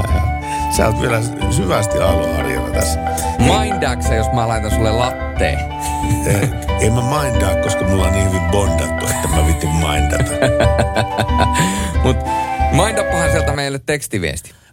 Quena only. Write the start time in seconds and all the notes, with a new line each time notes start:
Already playing: E5
0.11 F#5
0.25 F#5
0.42 A5
1.73 D5
2.74 E5
2.90 G5
3.22 A5
3.38 G5
4.38 E5
5.36 F#5
5.53 F#5
5.69 A5
7.00 D5
7.98 E5
8.32 E5
8.49 D5
8.67 E5
9.65 A5
9.80 F#5
10.11 E5
10.29 D5
10.94 G5
11.10 A5
11.26 B5
12.27 A5
12.43 A5
12.48 G5
12.77 E5
12.91 C#5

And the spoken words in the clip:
sä oot vielä syvästi aaloharjalla tässä. Mindakse, jos mä laitan sulle latteen. Eh, en mä mindaa, koska mulla on niin hyvin bondattu, että mä vitin mindata. Mutta mindappahan sieltä meille tekstiviesti.